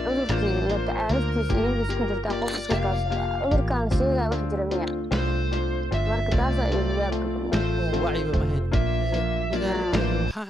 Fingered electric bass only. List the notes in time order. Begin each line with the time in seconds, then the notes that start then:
Already playing: A#1
0.29 A1
1.10 D2
1.50 G1
2.71 F1
3.52 A1
3.92 D2
5.11 C2
5.92 G1
6.33 C2
7.53 A1
8.34 F1
8.74 A#1
9.93 A1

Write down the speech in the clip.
cudurkii la tacaalistiisa iyo wixiis ku jirtaa qof iska kaasoo waca cudurkan la sheegaya wax jira miya. Marka taasaa igu yaabka badneed. Oo wacyiba ma hayn. Magaalo waxaan